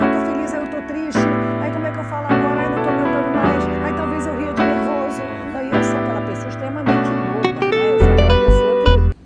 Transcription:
0.00 1.13 A3 medium
0.00 1.13 C#4 medium
0.00 1.13 E4 medium
0.00 1.14 F#4 medium
1.15 2.27 A2 medium
1.15 2.27 B3 medium
1.15 2.27 D4 medium
1.15 2.28 E4 medium
1.15 2.28 G4 medium
2.29 3.41 B2 medium
2.29 2.58 A3 medium
2.29 2.58 C#4 medium
2.29 2.58 D4 medium
2.29 2.57 F#4 medium
2.58 2.75 F#4 medium
2.58 2.75 B4 medium
2.77 2.87 E4 medium
2.77 2.86 A4 medium
2.87 3.04 C#4 medium
2.87 3.04 F#4 medium
3.05 3.32 B3 medium
3.05 3.32 E4 medium
3.34 3.61 A3 soft
3.34 3.43 D4 medium
3.43 4.55 E2 medium
3.43 4.56 G3 medium
3.43 4.56 B3 medium
3.43 4.56 D4 medium
3.43 4.57 F#4 medium
4.57 5.70 A3 medium
4.57 5.70 C#4 medium
4.57 5.71 E4 medium
4.57 5.71 F#4 medium
5.72 6.84 A2 medium
5.72 6.84 B3 medium
5.72 6.85 D4 medium
5.72 6.85 E4 medium
5.72 6.85 G4 medium
6.86 7.98 B2 medium
6.86 7.99 A3 medium
6.86 7.99 C#4 medium
6.86 7.99 D4 medium
6.86 8.00 F#4 medium
7.45 7.50 F#4 medium
7.62 7.72 G4 medium
7.72 8.20 A4 medium
8.00 8.34 E1 loud
8.00 9.12 G3 medium
8.00 9.12 B3 medium
8.00 9.12 D4 medium
8.00 9.12 F#4 medium
8.18 8.29 D5 loud
8.30 8.85 B4 loud
8.48 8.55 G1 medium
8.86 9.07 E1 loud
8.86 8.94 B4 medium

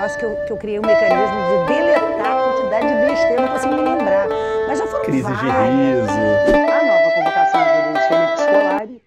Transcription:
0.00 0.51 D4 medium
0.00 0.57 D5 medium
0.84 1.10 E4 medium
0.84 1.16 E5 loud
1.11 1.63 C4 medium
1.11 1.68 C5 medium
1.67 1.93 D4 medium
1.67 1.95 D5 medium
1.94 2.22 E4 medium
1.94 2.00 E5 loud
2.01 2.05 A4 soft
2.05 2.10 D4 soft
2.05 2.08 C5 soft
2.09 2.13 E4 soft
2.14 2.17 G4 soft
2.18 2.25 A4 soft
2.23 2.59 C4 medium
2.23 2.73 C5 medium
2.59 2.77 A3 medium
2.72 2.83 E5 medium
2.81 3.08 D4 medium
2.81 3.08 D5 medium
3.07 3.36 E4 medium
3.07 3.35 E5 medium
3.36 3.45 C4 medium
3.36 3.95 C5 medium
3.46 3.53 C4 soft
3.55 3.61 C4 medium
3.63 3.69 C4 soft
3.71 3.77 C4 medium
3.78 3.84 C4 soft
3.86 3.92 C4 medium
3.93 4.25 D5 medium
4.00 4.26 D4 medium
4.23 5.16 A4 medium
4.31 5.15 A3 medium
5.45 6.07 C5 medium
5.49 6.04 C4 medium
6.05 6.49 D4 medium
6.05 6.64 D5 medium
6.54 6.67 D4 medium
6.63 7.22 E5 loud
6.68 7.21 E4 medium
7.21 7.50 G5 medium
7.26 7.52 G4 medium
7.51 7.94 E4 medium
7.51 8.05 E5 medium
7.95 8.09 G4 medium
8.09 8.38 E4 medium
8.09 8.36 E5 medium
8.37 8.45 D4 medium
8.37 8.77 D5 medium
8.48 8.53 D4 soft
8.54 8.59 D4 medium
8.61 8.67 D4 soft
8.70 8.76 D4 medium

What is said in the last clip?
acho que eu, que eu criei um mecanismo de deletar a quantidade de besteira, não consigo me lembrar. Mas já foram Crise várias. de riso. A nova convocação de Luiz Felipe Scolari